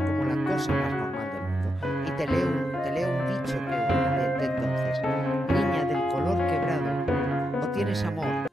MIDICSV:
0, 0, Header, 1, 6, 480
1, 0, Start_track
1, 0, Tempo, 456621
1, 730, Time_signature, 7, 3, 24, 8
1, 8910, End_track
2, 0, Start_track
2, 0, Title_t, "Clarinet"
2, 0, Program_c, 0, 71
2, 2420, Note_on_c, 0, 69, 67
2, 2680, Note_on_c, 0, 72, 74
2, 2696, Note_off_c, 0, 69, 0
2, 2928, Note_on_c, 0, 75, 78
2, 2944, Note_off_c, 0, 72, 0
2, 3149, Note_off_c, 0, 75, 0
2, 3167, Note_on_c, 0, 74, 88
2, 3596, Note_off_c, 0, 74, 0
2, 3655, Note_on_c, 0, 72, 79
2, 3753, Note_off_c, 0, 72, 0
2, 3904, Note_on_c, 0, 77, 97
2, 4387, Note_on_c, 0, 72, 85
2, 4403, Note_off_c, 0, 77, 0
2, 4619, Note_on_c, 0, 75, 84
2, 4635, Note_off_c, 0, 72, 0
2, 4834, Note_off_c, 0, 75, 0
2, 4860, Note_on_c, 0, 75, 87
2, 5512, Note_off_c, 0, 75, 0
2, 8910, End_track
3, 0, Start_track
3, 0, Title_t, "French horn"
3, 0, Program_c, 1, 60
3, 0, Note_on_c, 1, 63, 77
3, 722, Note_off_c, 1, 63, 0
3, 5283, Note_on_c, 1, 60, 77
3, 5732, Note_off_c, 1, 60, 0
3, 5772, Note_on_c, 1, 65, 92
3, 6448, Note_off_c, 1, 65, 0
3, 6481, Note_on_c, 1, 65, 94
3, 7403, Note_off_c, 1, 65, 0
3, 8910, End_track
4, 0, Start_track
4, 0, Title_t, "Grand piano"
4, 0, Program_c, 2, 0
4, 2, Note_on_c, 2, 61, 68
4, 305, Note_off_c, 2, 61, 0
4, 483, Note_on_c, 2, 66, 70
4, 636, Note_off_c, 2, 66, 0
4, 725, Note_on_c, 2, 61, 80
4, 877, Note_off_c, 2, 61, 0
4, 968, Note_on_c, 2, 66, 65
4, 1119, Note_off_c, 2, 66, 0
4, 1192, Note_on_c, 2, 61, 66
4, 1498, Note_off_c, 2, 61, 0
4, 1919, Note_on_c, 2, 71, 64
4, 2073, Note_off_c, 2, 71, 0
4, 2163, Note_on_c, 2, 61, 60
4, 2316, Note_off_c, 2, 61, 0
4, 2393, Note_on_c, 2, 60, 84
4, 2699, Note_off_c, 2, 60, 0
4, 2877, Note_on_c, 2, 65, 66
4, 3182, Note_off_c, 2, 65, 0
4, 3361, Note_on_c, 2, 60, 66
4, 3664, Note_off_c, 2, 60, 0
4, 3856, Note_on_c, 2, 65, 68
4, 4004, Note_off_c, 2, 65, 0
4, 4094, Note_on_c, 2, 60, 87
4, 4243, Note_off_c, 2, 60, 0
4, 4330, Note_on_c, 2, 65, 74
4, 4480, Note_off_c, 2, 65, 0
4, 4575, Note_on_c, 2, 60, 61
4, 4874, Note_off_c, 2, 60, 0
4, 5296, Note_on_c, 2, 69, 71
4, 5444, Note_off_c, 2, 69, 0
4, 5529, Note_on_c, 2, 60, 64
4, 5680, Note_off_c, 2, 60, 0
4, 5769, Note_on_c, 2, 61, 79
4, 6070, Note_off_c, 2, 61, 0
4, 6249, Note_on_c, 2, 68, 70
4, 6550, Note_off_c, 2, 68, 0
4, 6722, Note_on_c, 2, 61, 72
4, 7025, Note_off_c, 2, 61, 0
4, 7208, Note_on_c, 2, 65, 68
4, 7359, Note_off_c, 2, 65, 0
4, 7445, Note_on_c, 2, 59, 77
4, 7597, Note_off_c, 2, 59, 0
4, 7682, Note_on_c, 2, 65, 70
4, 7835, Note_off_c, 2, 65, 0
4, 7922, Note_on_c, 2, 59, 66
4, 8226, Note_off_c, 2, 59, 0
4, 8645, Note_on_c, 2, 68, 74
4, 8797, Note_off_c, 2, 68, 0
4, 8910, End_track
5, 0, Start_track
5, 0, Title_t, "Cello"
5, 0, Program_c, 3, 42
5, 0, Note_on_c, 3, 42, 82
5, 199, Note_off_c, 3, 42, 0
5, 229, Note_on_c, 3, 49, 76
5, 677, Note_off_c, 3, 49, 0
5, 710, Note_on_c, 3, 49, 90
5, 936, Note_off_c, 3, 49, 0
5, 1448, Note_on_c, 3, 42, 78
5, 1887, Note_off_c, 3, 42, 0
5, 1922, Note_on_c, 3, 49, 71
5, 2364, Note_off_c, 3, 49, 0
5, 2407, Note_on_c, 3, 49, 80
5, 2625, Note_off_c, 3, 49, 0
5, 3129, Note_on_c, 3, 48, 76
5, 3567, Note_off_c, 3, 48, 0
5, 3603, Note_on_c, 3, 49, 71
5, 4044, Note_off_c, 3, 49, 0
5, 4076, Note_on_c, 3, 49, 82
5, 4299, Note_off_c, 3, 49, 0
5, 4798, Note_on_c, 3, 48, 85
5, 5241, Note_off_c, 3, 48, 0
5, 5290, Note_on_c, 3, 49, 74
5, 5728, Note_off_c, 3, 49, 0
5, 5761, Note_on_c, 3, 49, 86
5, 5981, Note_off_c, 3, 49, 0
5, 6476, Note_on_c, 3, 41, 81
5, 6920, Note_off_c, 3, 41, 0
5, 6954, Note_on_c, 3, 49, 77
5, 7399, Note_off_c, 3, 49, 0
5, 7443, Note_on_c, 3, 49, 89
5, 7663, Note_off_c, 3, 49, 0
5, 8160, Note_on_c, 3, 44, 89
5, 8603, Note_off_c, 3, 44, 0
5, 8653, Note_on_c, 3, 49, 71
5, 8910, Note_off_c, 3, 49, 0
5, 8910, End_track
6, 0, Start_track
6, 0, Title_t, "Frame drum"
6, 231, Note_on_c, 9, 64, 47
6, 336, Note_off_c, 9, 64, 0
6, 725, Note_on_c, 9, 64, 60
6, 831, Note_off_c, 9, 64, 0
6, 1203, Note_on_c, 9, 64, 16
6, 1308, Note_off_c, 9, 64, 0
6, 1443, Note_on_c, 9, 64, 37
6, 1549, Note_off_c, 9, 64, 0
6, 1698, Note_on_c, 9, 64, 17
6, 1803, Note_off_c, 9, 64, 0
6, 1944, Note_on_c, 9, 64, 45
6, 2049, Note_off_c, 9, 64, 0
6, 2181, Note_on_c, 9, 64, 17
6, 2286, Note_off_c, 9, 64, 0
6, 2423, Note_on_c, 9, 64, 59
6, 2528, Note_off_c, 9, 64, 0
6, 3122, Note_on_c, 9, 64, 44
6, 3227, Note_off_c, 9, 64, 0
6, 3621, Note_on_c, 9, 64, 48
6, 3727, Note_off_c, 9, 64, 0
6, 4093, Note_on_c, 9, 64, 67
6, 4199, Note_off_c, 9, 64, 0
6, 4809, Note_on_c, 9, 64, 46
6, 4914, Note_off_c, 9, 64, 0
6, 5293, Note_on_c, 9, 64, 51
6, 5398, Note_off_c, 9, 64, 0
6, 5780, Note_on_c, 9, 64, 72
6, 5885, Note_off_c, 9, 64, 0
6, 6495, Note_on_c, 9, 64, 48
6, 6600, Note_off_c, 9, 64, 0
6, 6966, Note_on_c, 9, 64, 49
6, 7071, Note_off_c, 9, 64, 0
6, 7441, Note_on_c, 9, 64, 63
6, 7546, Note_off_c, 9, 64, 0
6, 8170, Note_on_c, 9, 64, 44
6, 8275, Note_off_c, 9, 64, 0
6, 8646, Note_on_c, 9, 64, 50
6, 8751, Note_off_c, 9, 64, 0
6, 8910, End_track
0, 0, End_of_file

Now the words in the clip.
como la cosa más normal del mundo. Y te leo un, te leo un dicho que de, de entonces. Niña del color quebrado, o tienes amor